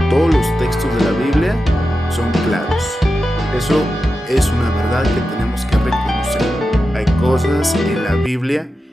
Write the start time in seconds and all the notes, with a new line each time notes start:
Already playing: C#5 G5 B5
0.00 E2 G4
0.32 A1 A4, kick, ride bell
0.65 B3 C#4 E4 G4
0.99 A2 G3 B3 C#4, snare, ride bell
1.33 A1, kick
1.66 E1 E3 G#3 B3 D4 F#4 D5 F#5 G#5, kick, ride bell
2.34 E3 G#3 D4 F#4, snare, ride bell
2.68 E1 B4
2.86 muted fingered electric bass stroke
3.02 G#1 G4, kick, ride bell
3.23 B4
3.36 G#3 B3 D4 F#4 G#4, snare
3.69 E3 G#3 D4 F#4, snare, ride bell
4.04 kick
4.36 E1 G#3 B3 D4 F#4, kick, ride bell
5.04 E3 G#3 D4 F#4, kick, snare, ride bell
5.39 B1
5.72 B1 B2 D#3 A3 C#4 D#4 F#4 C#5 D#5 F#5, kick, ride bell
5.93 A5
6.06 A3 C#4 D#4 F#4 G5
6.26 D5
6.39 B2 D#3 A3 C#4 B4, snare, ride bell
6.61 A4
6.72 B1 D#3 A3 C#4, kick
6.77 G#4
7.06 E2 E3 G#3 B3 D4 F#4, kick, ride bell
7.45 G4
7.62 E4
7.74 E3 G#3 D4 F#4, snare, ride bell
7.79 G4
7.96 B4
8.09 E2 G4